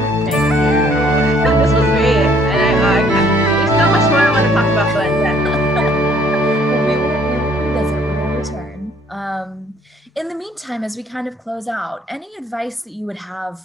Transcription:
Already playing: A1 A2 E3 A3 B3 E4 A4 C#5 E5 A5
0.02 E4
0.12 E3 A3
0.22 A3
0.31 D2 D3 A3 D4 D5 A5, triangle
0.41 A3
0.50 A3 D4 F#5 A5
0.60 A4
0.70 D4 G5
0.80 D5
0.87 D2 D3 D4 F#5 A5
0.99 D5
1.07 A3 D4 A4 A5
1.17 D4
1.26 A3
1.35 D4
1.43 C#2 C#3 E4 E5
1.52 C#4
1.62 A3 E4 A5
1.71 E4
1.79 A4 B4
1.89 E4
1.96 C#2 C#3 C#4 A4 E5
2.07 A5
2.16 A3 E4 A4 A5
2.25 E4
2.34 C#4
2.43 A3
2.51 B1 B2 A3 D4 F#4 D5 B5
2.62 F#3
2.69 A3 F#4 C#5 B5
2.80 F#4
2.89 B4
3.00 A4
3.07 G1 G2 G3 E4 A4 B5
3.19 E3
3.28 G3 E4 B5
3.38 E4
3.47 G4 B4
3.57 G4
3.66 A1 A2 G3 D4 E4 G4 E5 A5
3.78 E3
3.88 G3 E4 A5
4.00 E4
4.11 D5
4.22 G4
4.32 A1 A2 G3 E4 A4 C#5 A5
4.44 E3
4.56 G3 E4 A5
4.68 E4
4.80 E5
4.93 G4
5.04 D2 D3 F#3 A3 D4 F#4 A4 D5
5.11 A3
5.19 D4
5.26 F#4
5.32 D5
5.40 F#5

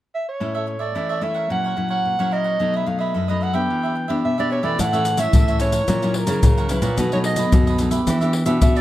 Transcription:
0.15 E5
0.28 C#5
0.40 A2 A3 C#4 E4 A4 C#5 E5
0.55 A4 C#5 E5
0.67 muted cavaquinho stroke
0.79 A4 C#5 D5 E5
0.95 E3 A3 C#4 E4 A4 C#5 E5
1.09 A4 C#5 E5
1.21 A3 C#4 E4 A4 C#5 E5
1.34 A#4 C#5 F#5
1.50 A#2 F#3 C#4 E4 F#5
1.64 A#4 C#5 F#5
1.77 F#3 C#4 E4, muted cavaquinho stroke
1.89 A#4 C#5 F#5
2.05 A#2
2.19 F#3 C#4 E4 A#4 C#5 F#5
2.31 E4 A#4 C#5 D#5 F#5
2.44 A#4 C#5 F#5
2.60 B2 F#3 A3 D#4 A4 B4 D#5
2.74 B4 D#5 E5
2.86 F#3 A3 D#4 F5, muted cavaquinho stroke
2.99 B4 D#5 E5
3.14 F#2 A4 B4 D#5
3.28 F#3 A3 D#4 B4 D#5
3.41 A4 B4 D#5 F#5
3.53 B3 D4 G4 B4 E5 G5
3.70 E3
3.83 G4 B4 E5
3.95 muted cavaquinho stroke
4.08 B3 D4 G4 B4 E5
4.25 B2 E5
4.38 B3 D4 G4 B4 D5 E5
4.50 D4 G4 B4 C#5 E5
4.63 E3 A3 C#4 G4 B4 D5 E5
4.78 A2 E4 A4 C#5 E5 F#5, pandeiro, maracas, surdo
4.93 E3 A3 C#4 A4 C#5 E5, pandeiro, maracas
5.05 muted cavaquinho stroke, pandeiro, maracas
5.17 E3 A3 C#4 A4 C#5 E5, pandeiro, maracas
5.33 A2 E3 E4 A4 C#5 E5, pandeiro, maracas, surdo
5.48 A4 C#5 E5, pandeiro, maracas
5.60 E3 A3 C#4 E4 A4 C#5 E5, pandeiro, maracas
5.72 A#4 C#5 F#5, pandeiro, maracas
5.88 A#2 F#3 C#4 E4, pandeiro, maracas, surdo
6.02 F#3 C#4 E4 A#4 C#5 F#5, pandeiro, maracas
6.14 A#4, muted cavaquinho stroke, pandeiro
6.27 C#3 F#3 C#4 E4 A#4 C#5 F#5, pandeiro, maracas
6.43 A#2 C#3, pandeiro, maracas, surdo
6.57 A#4 C#5 F#5, pandeiro, maracas
6.69 F#3 C#4 E4 A#4 B4 C#5 F#5, pandeiro, maracas
6.82 A#2 A#4 C#5 F#5, pandeiro, maracas
6.98 B2 F#3 A3 D#4 A4 B4 D#5, pandeiro, maracas, surdo
7.12 F#3 A3 D#4 B4 C#5 D#5, pandeiro, maracas
7.24 D#5, muted cavaquinho stroke, pandeiro
7.36 F#3 A3 D#4 B4 D#5, pandeiro, maracas
7.52 F#2 B2 A4 B4 D#5, pandeiro, maracas, surdo
7.67 B4 D#5, pandeiro, maracas
7.79 F#3 A3 D#4 A4 B4 D#5, pandeiro, maracas
7.91 G4 B4 E5, pandeiro, maracas
8.07 E3 B3 D4 G4, pandeiro, maracas, surdo
8.21 B3 D4 G4 B4 E5, pandeiro, maracas
8.33 pandeiro
8.46 B2 B3 D4 G4 B4 E5, pandeiro, maracas
8.62 B2 E5, pandeiro, maracas, surdo
8.75 B4 D5 E5, pandeiro, maracas

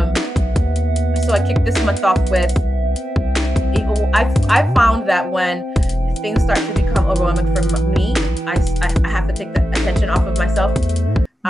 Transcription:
Already playing: B1 B3 B4 E5 F#5
0.16 finger snap, snare, closed hi-hat
0.36 B1, kick, closed hi-hat
0.56 D#2, kick, closed hi-hat
0.76 closed hi-hat
0.96 closed hi-hat
1.16 closed hi-hat
1.23 closed hi-hat
1.29 closed hi-hat
1.36 F#2, closed hi-hat
1.56 F#2, kick
1.76 C2, finger snap, snare, closed hi-hat
1.87 F#2
1.97 closed hi-hat
2.16 B1, kick, closed hi-hat
2.27 closed hi-hat
2.36 closed hi-hat
2.43 closed hi-hat
2.49 closed hi-hat
2.56 C2 C4 C5 G5, kick, closed hi-hat
2.76 B1
2.87 C2
2.96 closed hi-hat
3.16 C2, kick
3.36 finger snap, snare, closed hi-hat
3.56 C2, kick, closed hi-hat
3.76 C2, kick, closed hi-hat
3.96 closed hi-hat
4.16 closed hi-hat
4.36 G2, kick, closed hi-hat
4.43 closed hi-hat
4.49 closed hi-hat
4.56 closed hi-hat
4.67 C3
4.76 C2, kick
5.76 E1 E3 E4 B4, kick, closed hi-hat
5.83 closed hi-hat
5.89 closed hi-hat
6.16 closed hi-hat
6.36 E1, kick
6.56 finger snap, snare, closed hi-hat
6.76 E1, kick, closed hi-hat
6.96 G1, kick, closed hi-hat
7.16 closed hi-hat
7.36 closed hi-hat
7.56 closed hi-hat
7.63 closed hi-hat
7.69 closed hi-hat
7.76 B1, closed hi-hat
7.96 B1, kick
8.16 F#1, finger snap, snare, closed hi-hat
8.27 B1
8.37 closed hi-hat
8.56 E1, kick, closed hi-hat
8.67 closed hi-hat
8.76 closed hi-hat
8.83 closed hi-hat
8.89 closed hi-hat
8.96 A1 A3 A4 C5 E5, kick, closed hi-hat
9.16 G1
9.27 A1
9.36 closed hi-hat
9.56 A1, kick
9.76 finger snap, snare, closed hi-hat
9.96 A1, kick, closed hi-hat
10.16 A1, kick, closed hi-hat
10.36 closed hi-hat
10.56 closed hi-hat
10.76 E2, kick, closed hi-hat
10.83 closed hi-hat
10.89 closed hi-hat
10.96 closed hi-hat
11.07 A2
11.16 A1, kick

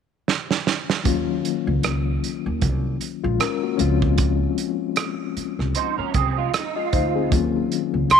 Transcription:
0.28 snare
0.51 snare
0.67 snare
0.90 snare
1.04 D#2 D#3 F#3 A#3 C#4 F4, kick, closed hi-hat
1.45 closed hi-hat
1.67 C#2
1.83 C#2, cross-stick, closed hi-hat
2.24 closed hi-hat
2.46 D#2
2.62 C2, kick, closed hi-hat
3.01 closed hi-hat
3.24 A#1 G#3 F4
3.40 C#4 A#4, cross-stick, closed hi-hat
3.63 A#3 F#4
3.77 C#2 F3 G#3 C4 C#4 F4, closed hi-hat
4.02 kick
4.18 kick, closed hi-hat
4.58 closed hi-hat
4.96 cross-stick, closed hi-hat
5.37 muted upright bass stroke, closed hi-hat
5.59 C2, cross-stick
5.75 D#4 C5, closed hi-hat
5.98 C#4 A#4, muted upright bass stroke
6.14 C2 C4 G#4, kick, closed hi-hat
6.37 G#3 F4
6.54 D#4, cross-stick, closed hi-hat
6.76 G#3 F4 D#5
6.93 D2 D#4 C5, kick, closed hi-hat
7.15 C4 G#4
7.30 D#2 D#3 F#3 A#3 C#4 F4, kick, closed hi-hat
7.72 closed hi-hat
7.94 C#2
8.10 C#2 C6, cross-stick, closed hi-hat

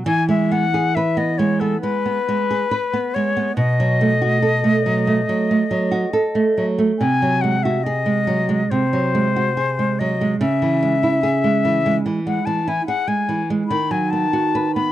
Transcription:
0.06 E3 G#5
0.29 G#3 E5
0.51 B3 F#5
0.74 G#4
0.95 B4 E5
1.17 B3 D#5
1.38 G#3 C#5
1.60 B3 A4
1.81 G#3 B4
2.06 B3
2.29 G#3
2.51 G#4
2.71 B4
2.93 B3
3.14 G#3 C#5
3.37 B3
3.57 B2 D#5
3.80 F#3
4.01 A3
4.21 F#4
4.42 A4
4.64 A3
4.86 F#3
5.07 A3
5.29 F#3
5.51 A3
5.71 F#3
5.91 F#4
6.13 A4
6.35 A3
6.58 F#3
6.78 A3
6.99 C3 G#5
7.22 F#3
7.41 G#3 F#5
7.63 F#4 E5
7.83 G#4 D#5
8.06 G#3
8.27 F#3
8.49 G#3
8.71 C3 C5
8.93 F#3
9.15 G#3
9.36 F#4
9.57 G#4
9.79 G#3
9.99 F#3 D#5
10.21 G#3
10.40 C#3 E5
10.62 E3
10.83 G#3
11.03 E4
11.23 G#4
11.44 G#3
11.65 E3
11.86 G#3
12.06 E3
12.27 G#3 F#5
12.46 E3 A5
12.67 E4 G#5
12.87 G#4 F#5
13.08 G#3 G#5
13.29 E3
13.50 G#3
13.68 D#3 B5
13.91 F#3 G#5
14.11 B3 A5
14.33 F#4
14.55 B4
14.75 B3 B5

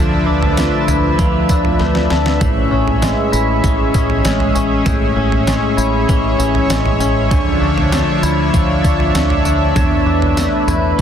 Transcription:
Already playing: D2 D3 F3 A3 D4 E4 B4 D5 E5
0.26 D2 D4
0.43 floor tom
0.57 A3, snare, tambourine
0.88 D2 E4, floor tom, tambourine
1.18 D2 F3, kick, floor tom, tambourine
1.49 D2 D4, kick, tambourine
1.65 floor tom
1.79 D2 A3, snare
1.95 snare
2.10 D2 D4, snare
2.26 snare
2.41 A1 A2 C#4 G#4 C#5, kick, floor tom, tambourine
2.71 A1 C#4
2.88 floor tom
3.02 G#3, snare, tambourine
3.32 A1 E4, tambourine
3.63 A1 E3, kick, floor tom, tambourine
3.94 A1 C#4, kick, tambourine
4.10 floor tom
4.25 A1 G#3, snare, tambourine
4.40 floor tom
4.55 A1 C#4, tambourine
4.86 A1 A2, kick, floor tom, tambourine
5.16 A1 C#4
5.32 floor tom
5.47 G#3, snare, tambourine
5.77 A1 E4, tambourine
6.08 A1 E3, kick, floor tom, tambourine
6.39 A1 C#4, tambourine
6.55 floor tom
6.69 A1 G#3, snare, tambourine
6.86 floor tom
7.00 A1 C#4, tambourine
7.31 D2 D3 F3 D4 E5, kick, floor tom, tambourine
7.61 D2 D4
7.78 floor tom
7.92 A3, snare, tambourine
8.23 D2 E4, tambourine
8.53 D2 F3, kick, floor tom, tambourine
8.84 D2 D4, kick, tambourine
9.00 floor tom
9.15 D2 A3, snare, tambourine
9.30 floor tom
9.45 D2 D4, tambourine
9.76 E2 B4, kick, floor tom, tambourine
10.06 E2 D4
10.22 floor tom
10.37 A3, snare, tambourine
10.68 E2 E4, floor tom, tambourine
10.98 E3

